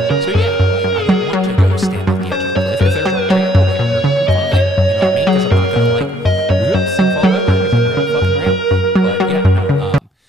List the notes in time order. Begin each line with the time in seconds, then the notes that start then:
0.10 C#3 A#4
0.35 F#2 A#4
0.60 F#2
0.84 F#2
1.01 G#4
1.09 F#3
1.33 F#3
1.58 F#2
1.82 F#3
2.07 F#2
2.32 C#4 C5
2.56 F#2 C#5
2.81 F#2 C5
3.05 F#3
3.30 F#3 C#5
3.55 F#2
3.79 A#2
4.04 C#3
4.28 F#2 D#5
4.53 F#2 C#5
4.78 F#2
5.02 F#3 C#5
5.27 F#3 G#4
5.51 F#2 A#4
5.76 A#2
6.01 C#3
6.25 F#2 D#5
6.50 F#2 C#5
6.74 F#2 C5
6.99 F#3
7.23 F#3 A#4
7.48 F#2
7.73 A#2
7.97 C#3
8.22 F#2
8.46 F#2
8.71 F#2
8.95 F#3
9.20 F#3
9.45 F#2
9.69 C#3
9.94 C#3